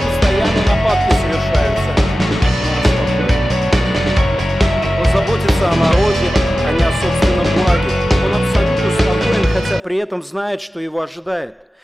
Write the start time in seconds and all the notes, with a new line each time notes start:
Already playing: B4 E5 G#5
0.00 E1 E3 B3 D4 G#4 B4 C#5, closed hi-hat, tambourine
0.12 closed hi-hat
0.22 E1 E3 B3 D4 G#4 B4 D5, kick, snare, closed hi-hat, tambourine
0.35 tambourine
0.44 E1 E3 B3 D4 G#4 B4, snare, closed hi-hat
0.48 D5
0.56 snare
0.66 F#1 F#3 A3 C#4 E4 F#4 A4 C#5 F#5 C#6, kick, closed hi-hat, tambourine
0.71 E5
0.78 tambourine
0.87 F#1 F#3 A3 C#4 E4 F#4 C#5 F#5, closed hi-hat, tambourine
1.00 closed hi-hat
1.09 F#1 F#3 A3 C#4 E4 F#4 C#5, kick, snare, closed hi-hat, tambourine
1.16 E5
1.21 tambourine
1.31 F#1 F#3 A3 C#4 E4 F#4 C#5, closed hi-hat, tambourine
1.37 E5
1.43 tambourine
1.53 E1 F#3 A3 C#4 E4 F#4 C#5, kick, closed hi-hat
1.65 closed hi-hat, tambourine
1.76 F#1 F#3 A3 C#4 E4 F#4 C#5, closed hi-hat, tambourine
1.88 tambourine
1.97 F#1 F#3 A3 C#4 E4 F#4 C#5, kick, snare, closed hi-hat, tambourine
2.09 closed hi-hat
2.19 A1 F#3 A3 C#4 E4 F#4 C#5, snare, closed hi-hat
2.31 snare
2.41 B1 B2 F#3 A3 B3 D4 F#4 A4 D5 B5, kick, crash, tambourine
2.46 D5
2.53 closed hi-hat, tambourine
2.63 B1 B2 F#3 A3 B3 D4 F#4 D5, closed hi-hat, tambourine
2.74 D5, closed hi-hat, tambourine
2.85 B1 B2 F#3 A3 B3 D4 F#4 C#5 D5, kick, snare, closed hi-hat, tambourine
2.96 closed hi-hat
3.07 B1 B2 F#3 A3 B3 D4 F#4 D5, closed hi-hat, tambourine
3.21 B4
3.28 B1 B2 F#3 A3 B3 D4 F#4 D5, kick, closed hi-hat, tambourine
3.41 tambourine
3.50 B1 B2 F#3 A3 B3 D4 F#4 C#5 D5, closed hi-hat, tambourine
3.62 closed hi-hat
3.71 B1 B2 F#3 A3 B3 D4 F#4 D5, kick, snare, closed hi-hat, tambourine
3.85 tambourine
3.94 F1 B2 F#3 A3 B3 D4 F#4 D5, snare, closed hi-hat
4.06 snare
4.16 F#1 F#3 C#4 E4 A#4 C#5 E5 C#6, kick, closed hi-hat, tambourine
4.28 tambourine
4.39 F#1 F#3 C#4 E4 A#4 C#5, closed hi-hat, tambourine
4.49 closed hi-hat, tambourine
4.60 F#1 F#3 C#4 E4 A#4 C#5 E5, kick, snare, closed hi-hat, tambourine
4.82 F#1 F#3 C#4 E4 A#4 C#5 E5, closed hi-hat, tambourine
5.04 E1 F#3 C#4 E4 A#4 C#5, kick, closed hi-hat, tambourine
5.16 closed hi-hat, tambourine
5.27 F#1 F#3 C#4 E4 A#4 C#5, closed hi-hat, tambourine
5.48 F#1 F#3 C#4 E4 A#4 C#5, kick, snare, closed hi-hat, tambourine
5.60 closed hi-hat, tambourine
5.69 E1 E3 G#3 B3 E4 G#4 B4 D5 G#5, snare, closed hi-hat
5.83 snare
5.92 E1 E3 G#3 B3 E4 G#4 D5, kick, crash, tambourine
6.04 closed hi-hat, tambourine
6.13 E1 E3 G#3 B3 E4 G#4 D5, closed hi-hat, tambourine
6.24 D5, closed hi-hat, tambourine
6.35 E1 E3 G#3 B3 E4 G#4 C#5 D5, kick, snare, closed hi-hat, tambourine
6.46 closed hi-hat
6.58 E1 E3 G#3 B3 E4 G#4 D5, closed hi-hat, tambourine
6.68 B4
6.78 E1 E3 G#3 B3 E4 G#4 D5, kick, closed hi-hat, tambourine
6.92 tambourine
7.00 E1 E3 G#3 B3 E4 G#4 C#5 D5, closed hi-hat, tambourine
7.11 closed hi-hat
7.22 E1 E3 G#3 B3 E4 G#4 D5, kick, snare, closed hi-hat, tambourine
7.35 tambourine
7.44 G#1 E3 G#3 B3 E4 G#4 D5, snare, closed hi-hat
7.56 snare
7.67 F#1 F#3 C#4 E4 F#4 A4 B4 C#5 F#5 C#6, kick, closed hi-hat, tambourine
7.78 tambourine
7.89 F#1 F#3 C#4 E4 F#4 A4 C#5, closed hi-hat, tambourine
8.01 closed hi-hat
8.11 F#1 F#3 C#4 E4 F#4 A4 C#5, kick, snare, closed hi-hat, tambourine
8.33 B1 F#3 C#4 E4 F#4 A4 C#5, closed hi-hat, tambourine
8.44 tambourine
8.54 A1 A3 C#4 E4 G#4 A4 C#5 G#5 C#6, kick, closed hi-hat, tambourine
8.66 closed hi-hat, tambourine
8.77 A1 A3 C#4 E4 G#4 A4 C#5, closed hi-hat
8.89 tambourine
8.99 A1 A3 C#4 E4 G#4 A4 C#5, kick, snare, closed hi-hat, tambourine
9.10 closed hi-hat, tambourine
9.21 A1 A3 C#4 E4 G#4 A4 B4 C#5, snare, closed hi-hat
9.32 snare
9.43 A1 A2, kick, crash
9.65 A1 B4, closed hi-hat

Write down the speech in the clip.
постоянно нападки совершаются, но он спокоен. Он заботится о народе, а не о собственном благе. Он абсолютно спокоен, хотя при этом знает, что его ожидает.